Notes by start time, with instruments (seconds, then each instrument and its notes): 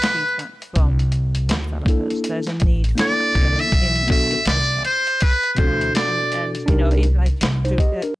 Already playing: muted trumpet B4
0.02 snare, closed hi-hat
0.39 closed hi-hat
0.62 closed hi-hat
0.76 upright bass C2, kick, closed hi-hat
0.99 closed hi-hat
1.12 closed hi-hat
1.35 closed hi-hat
1.49 upright bass D2, snare, closed hi-hat
1.85 tine electric piano A#3 D4 E4, kick, closed hi-hat
1.89 tine electric piano A4
2.10 closed hi-hat
2.24 closed hi-hat
2.47 snare, closed hi-hat
2.60 upright bass A1, kick, closed hi-hat
2.84 closed hi-hat
2.95 tine electric piano A#3 D4 E4, closed hi-hat
2.99 tine electric piano A4, muted trumpet D5, snare
3.35 upright bass C2, kick, closed hi-hat
3.59 muted trumpet E5, closed hi-hat
3.72 upright bass B1, kick, closed hi-hat
3.96 closed hi-hat
4.07 tine electric piano B3 D4 F#4 A4, kick, closed hi-hat
4.12 muted trumpet E5
4.31 closed hi-hat
4.45 upright bass C2, muted trumpet D5, snare, closed hi-hat
4.85 muted trumpet C5, closed hi-hat
5.07 closed hi-hat
5.21 muted trumpet B4, kick, closed hi-hat
5.43 closed hi-hat
5.53 tine electric piano B2 C4, muted trumpet B4, closed hi-hat
5.57 upright bass D2, tine electric piano F#4 A4, muted trumpet C5, kick
5.63 tine electric piano D4
5.81 closed hi-hat
5.95 muted trumpet D5, snare, closed hi-hat
6.32 closed hi-hat
6.55 closed hi-hat
6.66 upright bass C2, tine electric piano D4 D#4 G4 A#4, kick, closed hi-hat
6.91 closed hi-hat
7.03 closed hi-hat
7.26 closed hi-hat
7.41 upright bass C2, snare, closed hi-hat
7.65 tine electric piano D#4 C5, closed hi-hat
7.78 tine electric piano G4 D#5, kick, closed hi-hat
8.02 tine electric piano D4 A#4, closed hi-hat